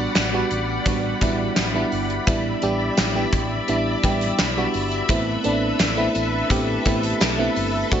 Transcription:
Already playing: G3 B3 D4 F#4 D5 F#5 B5
0.15 A1, snare, closed hi-hat, tambourine
0.33 G3 B3 D4 F#4
0.51 A1, closed hi-hat, tambourine
0.86 A1 G3 B3 D4 F#4, kick, closed hi-hat, tambourine
1.21 A1 G3 B3 D4 E4, kick, closed hi-hat, tambourine
1.56 A1, snare, closed hi-hat, tambourine
1.74 G3 B3 D4 E4
1.92 G1, open hi-hat, tambourine
2.10 closed hi-hat
2.27 A1 G3 B3 D4 E4 D5 E5, kick, closed hi-hat, tambourine
2.62 A1 G3 B3 D4 G4, closed hi-hat, tambourine
2.97 A1, snare, closed hi-hat, tambourine
3.15 G3 B3 D4 G4
3.33 A1, kick, closed hi-hat, tambourine
3.68 A1 G3 B3 D4 E4, closed hi-hat, tambourine
4.03 A1 G3 B3 D4 G4, kick, closed hi-hat, tambourine
4.21 closed hi-hat
4.38 B1, snare, closed hi-hat, tambourine
4.57 G3 B3 D4 F#4
4.74 G1, open hi-hat, tambourine
4.91 closed hi-hat, tambourine
5.09 A1 A3 B3 C4 E4 A4 B4, kick, closed hi-hat, tambourine
5.44 A1 A3 B3 C4 D4, closed hi-hat, tambourine
5.79 A1, snare, closed hi-hat, tambourine
5.97 A3 B3 C4 E4
6.15 A1, closed hi-hat, tambourine
6.50 A1 A3 B3 C4 G4, kick, closed hi-hat, tambourine
6.85 A1 A3 B3 C4 E4, kick, closed hi-hat, tambourine
7.03 closed hi-hat
7.21 B1, snare, closed hi-hat, tambourine
7.38 A3 B3 C4 E4
7.56 G1, open hi-hat, tambourine
7.91 A1 A3 C4 D4 F#4 D5 F#5 C6, kick, closed hi-hat, tambourine

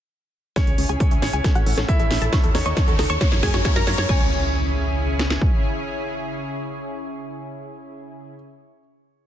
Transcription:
0.56 C#3 C#4 E4 G#4 C#5 G#5, kick, snare, closed hi-hat, riser
0.67 C#2 G#4 C#5, closed hi-hat
0.78 C#2 C#4 C#5, open hi-hat
0.89 C#2 G#4 C#5 G#5, closed hi-hat
1.00 C#4 C#5, kick, closed hi-hat
1.11 C#2 C#5 E5, closed hi-hat
1.22 G#1 C#4 C#5, snare, open hi-hat
1.33 C#2 G#4 G#5, closed hi-hat
1.44 A3 C#4 A4, kick, snare, closed hi-hat
1.55 A1 F#4 A4 F#5, closed hi-hat
1.66 A1 C#4 A4, open hi-hat
1.77 A1 A4 C#5, snare, closed hi-hat
1.89 C#4 E4 E5, kick, closed hi-hat
2.00 A1 A4 E5, closed hi-hat
2.11 A1 C#4, snare, open hi-hat
2.22 A1 A4 A5, closed hi-hat
2.33 D#3 D#4 F#4 A4 C#5 C#6, kick, snare, closed hi-hat
2.44 D#2 A4, closed hi-hat
2.55 D#2 C#4 D#4 A4 C#5, snare, open hi-hat
2.66 D#2 C#5 D#5 C#6, closed hi-hat
2.77 D#4 A4, kick, snare, closed hi-hat
2.88 D#2 A4 F#5, closed hi-hat
2.99 C#2 D#4 A4, snare, open hi-hat
3.10 D#2 C#5 A5 C#6, closed hi-hat
3.21 F#3 A#3 C#4 E4 A#4 C#5, kick, snare, closed hi-hat
3.32 F#2 E4 C#5, snare, closed hi-hat
3.43 F#2 A#3 G#4 G#5, kick, snare, open hi-hat
3.54 F#2 F#4 C#5, snare, closed hi-hat
3.65 A#3 C#5, kick, snare, closed hi-hat
3.76 F#2 A#4 A#5, snare, closed hi-hat
3.87 F#2 A#3 C#5, snare, open hi-hat
3.98 F#2 C#5, snare, closed hi-hat
4.09 C#2 C#3 C#4 E4 G#4 C#5 G#5, kick, crash, impact
5.19 snare
5.30 snare
5.41 kick

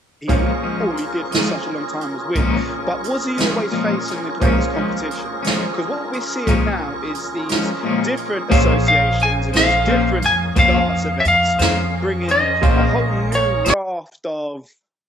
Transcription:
0.27 A#2 F3 G#3 A#3 C#4 F4 G#4 A#4 C5 C#5 F5, kick, closed hi-hat
0.63 F3 G#3 C#4
0.97 closed hi-hat
1.31 F3 G#3 C#4, snare, closed hi-hat
2.01 closed hi-hat
2.35 A#2 F3 G#3 C#4, kick, closed hi-hat
3.04 closed hi-hat
3.38 F3 G#3 C#4, snare, closed hi-hat
3.72 A#2 F3 G#3 C#4
4.07 snare, closed hi-hat
4.40 A#2 F3 G#3 A#3 C#4 F4 G#4 A#4 C5 C#5 F5, kick, closed hi-hat
4.74 F3 G#3 C#4
5.11 closed hi-hat
5.43 F3 G#3 C#4, closed hi-hat
5.47 snare
6.13 closed hi-hat
6.46 A#2 F3 G#3 C#4, kick, closed hi-hat
7.15 closed hi-hat
7.49 F3 G#3 C#4, snare, closed hi-hat
7.83 A#2 F3 G#3 C#4
8.17 closed hi-hat
8.50 A#1 A#3 C#4 G#4 A#4 C5 C#5 F5, kick, closed hi-hat
8.88 F5
9.20 G#5, closed hi-hat
9.53 A#1 C#4 G#4 C5 F5, snare, closed hi-hat
9.87 A#3 C#4 G#4 C5
10.22 F2 G#5, snare, closed hi-hat
10.56 F2 A#3 C#4 G#4 C5 F5, kick, closed hi-hat
11.20 E5
11.25 F2 F5, closed hi-hat
11.59 F2 C#4 G#4 C5, snare, closed hi-hat
12.28 C#4 G#4 C5 D#5, closed hi-hat
12.61 A#1 A#3 C#4 G#4 A#4 C5 C#5 F5 C6, kick, closed hi-hat
13.32 C#5, closed hi-hat
13.65 A#1 C#4 G#4 C5, snare, closed hi-hat
13.70 D#5

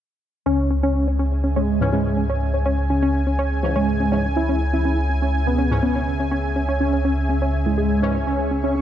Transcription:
0.46 C#2 C#3 C#4 G#4 E5 G#5
0.70 C#4
0.83 C#4
1.08 C#4
1.19 C#4
1.44 C#4
1.56 G#3 C#4
1.81 G#2 E3 C#4
1.92 G#2 E3 G#3 C#4
2.17 C#4
2.29 C#4
2.54 C#4
2.66 C#4
2.90 C#4
3.03 C#4
3.27 C#4
3.39 C#4
3.63 G#2 E3 C#4
3.76 G#3 C#4
4.00 C#4
4.12 G#2 E3 C#4
4.36 C#4 E4
4.49 C#4
4.73 C#4 E4
4.85 C#4
5.09 C#4
5.22 C#4
5.47 B3 C#4
5.58 C#4
5.71 G#2 E3 C#4
5.83 B3 C#4
5.95 C#4
6.20 C#4
6.31 C#4
6.56 C#4
6.69 C#4
6.80 C#4
6.93 C#4
7.05 C#4
7.29 C#4
7.42 C#4
7.66 G#3 E4
7.78 G#4
8.02 G#2 E3 C#4 C#5
8.15 C#5
8.27 C#2 C#4 C#6
8.39 C#4
8.51 C#4
8.64 C#4
8.75 C#4

